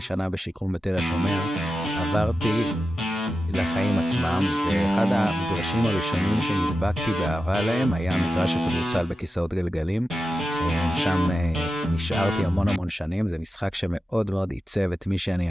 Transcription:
0.98 E2
1.26 D3
1.55 E2
1.84 D3
2.14 E2
2.41 D3
2.70 E2
2.98 A2
3.27 E2
3.54 E2
4.11 B2
4.41 D3
4.70 G2
5.26 E3
5.54 E2
5.84 D3
6.12 E2
6.40 D3
6.69 E2
6.97 D3
7.25 E2
7.55 A2
7.83 E2
8.11 E2
8.69 B2
10.11 E2
10.39 D3
10.68 E2
10.97 D3
11.26 E2
11.55 D3
11.83 E2
12.12 A2
12.40 E2
12.68 E2

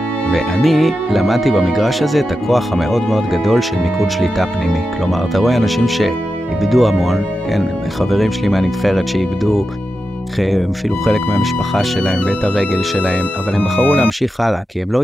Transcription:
Already playing: A2 C#4 A4
0.22 C#4
0.65 F#4 A4
1.07 A2 D#4 F#4
1.54 B3
1.97 C#4 F#4 B4
2.40 G#2 B3 G#4
2.84 B3
3.28 E4 G#4
3.73 F#2 D#4 A4
4.19 A3
4.62 C#4 D#4 A4
5.07 E2 B3 B4
5.53 G#3
6.00 E4 B4
6.48 A1 D#4 C#5
6.95 G#3
7.44 C#4 E4 C#5
7.94 B1 B3 B4
8.46 F#3
8.96 E4 B4
9.46 B1
9.94 F#3
10.45 D#4 B4
10.89 E2 B3 B5
11.36 B2
11.78 B3 F#4 F#6
12.22 E4 B4 E6
12.69 G#4
13.11 B4
13.51 F#2 D#4 D#6
13.96 A3

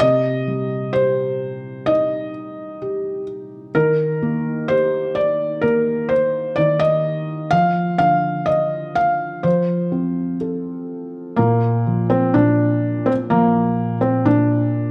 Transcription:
0.00 C3 D#5
0.48 G3
0.93 G4 C5
1.86 D#4 D#5
2.82 G4
3.75 D#3 A#4
4.22 A#3
4.68 G4 C5
5.15 D5
5.61 A#3 A#4
6.09 C5
6.56 D#3 D5
6.79 D#5
7.51 F3 F5
7.98 D3 F5
8.46 D#5 F5
8.95 F5
9.43 F3 C5
9.92 C4
10.41 A4
11.36 A#2 A#3
11.87 F3
12.10 C4
12.34 A#2 D4
13.06 C4
13.30 F3 A#3
14.01 C4
14.25 A#2 D4

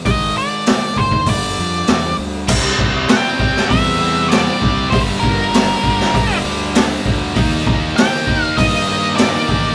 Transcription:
0.05 G#1 G#2 D#3 G#3 D#5, kick, open hi-hat
0.38 D5
0.66 snare, open hi-hat
0.97 G#1 C5, kick
1.12 kick
1.26 G1 G2 D3 G3 D5, kick, open hi-hat
1.58 F2
1.87 E2, snare, open hi-hat
2.19 D2
2.48 C2 C3 G3 C4, kick, crash
2.78 C2 C3 G3 C4, kick
3.08 C3 G3 C4 G5, snare, open hi-hat
3.40 C2 C3 G3 C4, kick
3.56 snare
3.69 E2 C3 G3 C4 E5, kick, open hi-hat
4.00 C3 G3 C4
4.29 C3 G3 C4 D5, snare, open hi-hat
4.62 C2 C3 G3 C4, kick
4.90 G1 G2 D3 G3 C5, kick, open hi-hat
5.20 G1 G2 D3 G3 A#4, kick
5.52 G2 D3 G3, snare, open hi-hat
5.82 G1 G2 D3 G3, kick
6.00 snare
6.13 G1 G2 D3 G3, kick, open hi-hat
6.43 D2 G2 D3 G3
6.74 G2 D3 G3, snare, open hi-hat
7.05 D2 G2 D3 G3, kick
7.36 D#2 D#3 A#3 D#4, kick, open hi-hat
7.66 D#2 D#3 A#3 D#4, kick
7.96 D#3 A#3 D#4 G5, snare, open hi-hat
8.27 D#2 D#3 A#3 D#4, kick
8.44 F5
8.56 G2 D#3 A#3 D#4 D#5, kick, open hi-hat
8.87 D#3 A#3 D#4
9.17 D#3 A#3 D#4 D5, snare, open hi-hat
9.48 A1 D#3 A#3 D#4, kick

